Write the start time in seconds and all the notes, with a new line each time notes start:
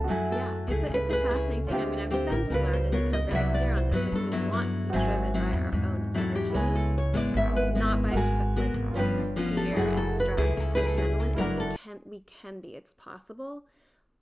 Already playing: F4 B4 C#5 E5 F5 A5
0.04 F#2 F#4
0.08 F#3 A3 E4 E5 G#5
0.32 A4
0.68 C#2 A3 E4 G#4
0.88 C#2 C#3
0.94 B4
1.09 A3 E4 G#4 B4
1.30 A3 E4 G#4
1.35 C#5
1.67 D2 D3 C4 F4 C5
1.71 F4 G4 E5 G5
2.11 C4 F4 G4 C5
2.30 A1 A#4
2.47 C#2 C#3 B3 D#4 A#4 B4
2.52 F4 A#4 B4 F5
2.73 C5
2.92 B3 F4 A#4 C#5
3.13 D#5
3.29 C2 C3 F#3 B3 E4 B4 D5
3.33 E4 E5 F#5
3.54 D5
3.77 C5
3.91 G2 F#3 B3 E4 B4
4.12 G2 A4
4.32 F#3 B3 E4
4.52 F#3 B3 E4
4.90 G#1 G#2 F#3 C4 F#4 C5
4.94 E4 E5 G#5
5.34 F#3 C4 E4
5.53 E2
5.73 E2 G#2
6.14 F#3 C4 E4 A4
6.35 G4
6.50 C#2 C#3 E4 B4
6.54 G#3 B3 E4 G#4 C#5 G#5
6.76 A4
6.98 C#5
7.14 G#1 G#3 B3 E4 D5
7.34 G#1 G#2 E5
7.56 B4
7.75 G#3 B3 E4
8.11 G#1 F#4 A#4
8.16 G#3 B3 F#4 A#4 G#5
8.56 B3 F#4 A#4
8.74 G#1
8.91 G1 F4 B4
8.95 G2 F3 B3 C#4 B4 C#5 G5
9.18 D4
9.36 F3 B3 C#4 F4
9.57 A4
9.72 F#1 F#3 A3 E4 G#4
9.76 E4 G#4 F#5
9.97 A4
10.20 B4
10.37 C#2 A3 E4 G#4
10.57 C#2 C#3 A4
10.75 A3 E4 G#4 B4
10.88 A4
10.97 A3 E4 G#4
11.02 G#4
11.20 A4
11.34 F#1 F#3 D4 E4 A#4 D5
11.40 A#4 F#5
11.60 A4